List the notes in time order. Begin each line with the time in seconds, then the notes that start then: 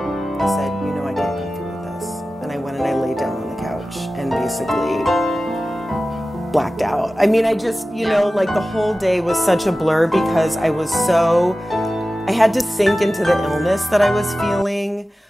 Already playing: C2 E3 G3 C5 D5 E5 F#5 G5 A5 B5 C6 D6 E6
0.06 D4
0.40 G2 B4 E5 G5 B5
0.81 B3 D4
1.16 F2 A4 D5 F5 A5
1.59 F3
2.01 A3
2.41 C4
2.78 E4 G4 C5 E5 G5
3.17 A3 A4 D5 F5 A5
3.58 A#1
3.95 F3
4.31 A#3 A#4 E5 G5 A#5
4.68 D4 E5 A5 C6 E6
5.06 E4 C5 F5 A5 C6
5.47 A#3
5.89 D2 B4 E5 G5 B5
6.34 F3
6.77 A3
7.20 D4
7.64 F4
8.05 A3 G5 D6 G6
8.47 A1 F#5 C6 F#6
9.29 E4 A4 E5 B5 E6
10.12 A1 E4 A4 C5 G5 C6
10.92 A1 B4 F#5 B5
11.70 A2 A4 E5 A5
12.86 A5 E6 A6
13.25 E2 G5 D6 G6
14.02 B2 F#5 C6 F#6
14.39 E5 B5 E6